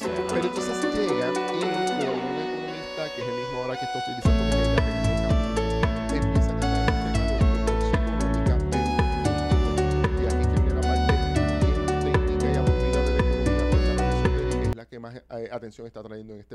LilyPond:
<<
  \new Staff \with { instrumentName = "Violin" } { \time 4/4 \key a \major \tempo 4 = 114 b'4 d''4 b'4 fis''4 | fis'4 cis''4 b'4 fis''4 | cis''4 e''4 d''8 cis''4 r8 | r8 fis''4 e''8 cis''8 b'4 r8 |
r8 gis''4 fis''8 d''8 cis''4 r8 | r8 fis''4 e''8 d''4 r8 b'8~ | b'2 cis''8 b'4 r8 | }
  \new Staff \with { instrumentName = "Synth arpeggio sound" } { \time 4/4 \key a \major fis''16 fis'16 a'16 fis'16 r16 fis''16 fis'16 a'16 fis'16 r16 fis''16 fis'16 a'16 fis'16 r16 fis''16 | r1 | r1 | r1 |
r1 | r1 | r1 | }
  \new Staff \with { instrumentName = "Grand piano" } { \time 4/4 \key a \major fis8 b8 fis8 d'8 fis8 fis'8 fis8 b8 | r1 | a8 cis'8 a8 e'8 a8 a'8 a8 cis'8 | a8 cis'8 a8 e'8 a8 a'8 a8 cis'8 |
fis8 b8 fis8 d'8 fis8 fis'8 fis8 b8 | fis8 b8 fis8 d'8 fis8 fis'8 fis8 b8 | fis8 b8 fis8 d'8 fis8 fis'8 fis8 b8 | }
  \new Staff \with { instrumentName = "Detuned saw bass" } { \clef bass \time 4/4 \key a \major d,1 | r1 | a,,1~ | a,,1 |
d,1~ | d,1 | b,,1 | }
  \new DrumStaff \with { instrumentName = "Drums" } \drummode { \time 4/4 hh16 hh16 hh16 hh16 hh16 hh16 hh16 hh16 hh16 hh16 hh16 hh16 hh16 hh16 hh16 hh16 | r4 r4 r4 r4 | <hh bd>16 hh16 hh16 hh16 <hh bd ss>16 hh16 <hh toml>16 hh16 <hh bd>16 hh16 hh16 hh16 <hh bd ss>16 hh16 hh16 <hh toml>16 | <hh bd>16 hh16 hh16 hh16 <hh bd ss>16 hh16 <hh toml>16 hh16 <hh bd>16 hh16 hh16 hh16 <hh bd ss>16 hh16 hh16 hh16 |
<hh bd>16 hh16 hh16 hh16 <hh bd ss>16 hh16 <hh toml>16 hh16 <hh bd>16 hh16 hh16 hh16 <hh bd ss>16 hh16 hh16 <hh toml>16 | <hh bd>16 hh16 hh16 hh16 <hh bd ss>16 hh16 <hh toml>16 hh16 <hh bd>16 hh16 hh16 hh16 <hh bd ss>16 hh16 hh16 hh16 | <hh bd>16 hh16 hh16 hh16 <hh bd ss>16 hh16 <hh toml>16 hh16 <hh bd>16 hh16 hh16 hh16 <hh bd ss>16 hh16 hh16 <hh toml>16 | }
>>